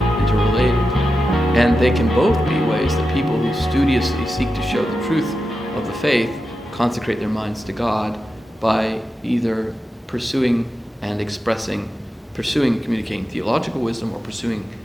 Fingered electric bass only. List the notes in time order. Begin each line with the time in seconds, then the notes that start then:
Already playing: A#1
0.18 G#1
0.57 A#1
0.95 C#2
1.32 D#2
1.70 D#2
2.29 D#2
2.46 D#3
2.84 D#2
3.22 D#3
3.59 D#2
4.37 G#1